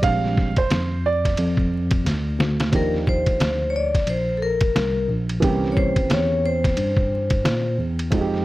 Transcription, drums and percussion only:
0.03 kick, ride
0.24 snare
0.38 kick, snare
0.56 kick, ride
0.70 snare, hi-hat pedal, ride
1.25 kick, snare, ride
1.37 ride
1.57 kick
1.91 kick, ride
2.06 snare, hi-hat pedal, ride
2.40 snare
2.60 snare, ride
2.73 kick, ride
2.94 snare
3.07 kick
3.26 kick, ride
3.40 snare, hi-hat pedal, ride
3.95 kick, snare, ride
4.07 ride
4.61 kick, ride
4.76 snare, hi-hat pedal, ride
5.29 ride
5.42 kick, ride
5.64 snare
5.77 kick
5.96 kick, ride
6.10 snare, hi-hat pedal, ride
6.64 kick, snare, ride
6.77 ride
6.97 kick
7.30 kick, ride
7.45 snare, hi-hat pedal, ride
7.99 ride
8.12 kick, ride
8.34 snare

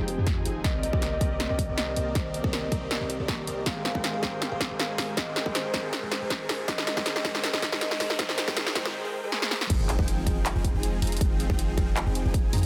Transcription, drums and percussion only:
0.08 closed hi-hat
0.27 kick, snare, closed hi-hat
0.45 closed hi-hat
0.64 kick, snare, closed hi-hat
0.83 closed hi-hat
0.93 kick
1.02 snare, closed hi-hat
1.21 kick, closed hi-hat
1.40 snare, closed hi-hat
1.59 kick, closed hi-hat
1.78 snare, closed hi-hat
1.96 closed hi-hat
2.15 kick, snare, closed hi-hat
2.34 closed hi-hat
2.44 kick
2.53 snare, closed hi-hat
2.72 kick, closed hi-hat
2.91 snare, closed hi-hat
3.10 closed hi-hat
3.28 kick, snare, closed hi-hat
3.47 closed hi-hat
3.66 kick, snare, closed hi-hat
3.85 snare, closed hi-hat
3.95 kick
4.04 snare, closed hi-hat
4.23 kick, snare, closed hi-hat
4.42 snare, closed hi-hat
4.60 kick, snare, closed hi-hat
4.80 snare, closed hi-hat
4.98 snare, open hi-hat
5.17 kick, snare, closed hi-hat
5.36 snare, closed hi-hat
5.46 kick
5.55 snare, closed hi-hat
5.74 kick, snare, closed hi-hat
5.93 snare, closed hi-hat
6.12 snare, closed hi-hat
6.30 kick, snare, closed hi-hat
6.49 snare, open hi-hat
6.68 kick, snare, closed hi-hat
6.78 snare
6.87 snare, closed hi-hat
6.97 kick, snare
7.06 snare, closed hi-hat
7.16 snare
7.25 kick, snare, closed hi-hat
7.35 snare
7.44 snare, closed hi-hat
7.54 snare
7.62 kick, snare, closed hi-hat
7.72 snare
7.81 snare, closed hi-hat
7.91 snare
8.00 snare, open hi-hat
8.10 snare
8.19 kick, snare, closed hi-hat
8.29 snare
8.38 snare, closed hi-hat
8.48 kick, snare
8.57 snare, closed hi-hat
8.67 snare
8.75 kick, snare, closed hi-hat
8.86 snare
9.32 snare
9.42 snare
9.51 snare
9.61 snare
9.70 kick, closed hi-hat, crash
9.89 clap, closed hi-hat
9.99 kick
10.08 closed hi-hat
10.27 kick, closed hi-hat
10.46 clap, closed hi-hat
10.64 kick, closed hi-hat
10.83 closed hi-hat
11.02 open hi-hat
11.07 closed hi-hat
11.12 closed hi-hat
11.17 closed hi-hat
11.21 kick, closed hi-hat
11.40 closed hi-hat
11.50 kick
11.59 closed hi-hat
11.78 kick, closed hi-hat
11.96 clap, closed hi-hat
12.15 closed hi-hat
12.34 kick, closed hi-hat
12.53 open hi-hat
12.58 closed hi-hat

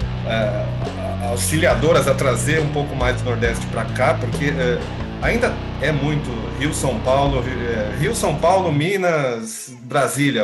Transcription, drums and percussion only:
0.00 kick, ride
0.42 ride
0.85 snare, ride
1.27 ride
1.70 kick, ride
2.13 ride
2.56 snare, ride
3.00 kick, ride
3.44 kick, ride
3.88 ride
4.32 snare, ride
4.80 snare
5.00 floor tom
5.23 kick, crash
7.06 snare
7.26 kick

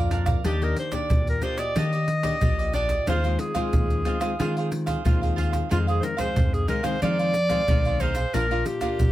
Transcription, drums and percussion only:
0.11 pandeiro, surdo
0.26 pandeiro, shaker, surdo
0.44 pandeiro, shaker, surdo
0.62 pandeiro, shaker
0.76 pandeiro
0.92 pandeiro, shaker, surdo
1.10 pandeiro, shaker, surdo
1.27 pandeiro, shaker
1.42 pandeiro, shaker, surdo
1.58 pandeiro, shaker
1.76 pandeiro, shaker, surdo
1.93 pandeiro, shaker
2.08 pandeiro
2.23 pandeiro, shaker, surdo
2.41 pandeiro, shaker, surdo
2.59 pandeiro, shaker
2.73 pandeiro, shaker
2.89 pandeiro, shaker, surdo
3.07 pandeiro, shaker, surdo
3.24 pandeiro, shaker
3.39 pandeiro
3.55 pandeiro, shaker, surdo
3.73 pandeiro, shaker, surdo
3.90 pandeiro, shaker
4.05 pandeiro, surdo
4.21 pandeiro, shaker
4.40 pandeiro, shaker, surdo
4.57 pandeiro, shaker
4.72 pandeiro, shaker
4.87 pandeiro, shaker, surdo
5.05 pandeiro, shaker, surdo
5.23 pandeiro, shaker
5.38 pandeiro
5.53 pandeiro, shaker, surdo
5.71 pandeiro, shaker, surdo
5.88 pandeiro, shaker
6.03 pandeiro, shaker
6.18 pandeiro, shaker, surdo
6.36 pandeiro, shaker, surdo
6.54 pandeiro, shaker
6.68 pandeiro, shaker, surdo
6.84 pandeiro, shaker
7.02 pandeiro, shaker, surdo
7.19 pandeiro, shaker
7.34 pandeiro, shaker
7.49 pandeiro, shaker, surdo
7.68 pandeiro, shaker, surdo
7.85 pandeiro, shaker
8.00 pandeiro, shaker, surdo
8.15 pandeiro, shaker, surdo
8.34 pandeiro, shaker, surdo
8.51 pandeiro, shaker
8.66 pandeiro, shaker
8.81 pandeiro, shaker, surdo
8.99 pandeiro, shaker, surdo

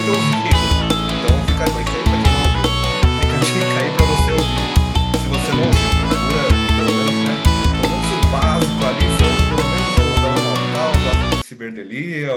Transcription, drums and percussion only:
0.14 snare, ride
0.32 ride
0.51 kick, ride
0.71 kick, ride
0.90 snare, ride
1.09 ride
1.28 kick, ride
1.48 kick, snare, ride
1.66 snare, ride
1.87 ride
2.06 kick, ride
2.25 kick, ride
2.44 kick, ride
2.64 snare, ride
2.84 ride
3.03 kick, ride
3.22 kick, ride
3.42 snare, ride
3.61 ride
3.80 ride
3.99 kick, ride
4.18 kick, ride
4.38 snare, ride
4.58 snare, ride
4.76 kick, ride
4.95 kick, snare, ride
5.14 snare, ride
5.34 ride
5.43 snare
5.63 floor tom
5.73 kick, splash, crash
5.92 kick, ride
6.11 snare, ride
6.30 ride
6.50 kick, ride
6.69 kick, ride
6.88 snare, ride
7.07 ride
7.26 ride
7.45 kick, ride
7.64 kick, ride
7.83 snare, ride
8.04 ride
8.23 kick, snare, ride
8.42 kick, ride
8.61 snare, ride
8.81 snare, ride
9.00 kick, ride
9.19 kick, ride
9.39 kick, snare, ride
9.58 snare, ride
9.78 ride
9.97 kick, snare, ride
10.16 kick, ride
10.36 snare, ride
10.55 ride
10.75 ride
10.94 kick, ride
11.13 kick, ride
11.32 snare, ride

